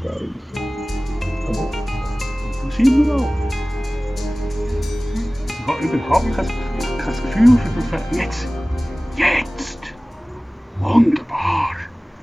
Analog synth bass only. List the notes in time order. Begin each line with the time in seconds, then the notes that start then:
0.89 F1
1.73 F1
2.86 C2
3.52 F1
4.37 F1
6.16 D#1
7.00 D#1
8.13 A#1
8.80 D#1
9.64 D#1
10.12 A#1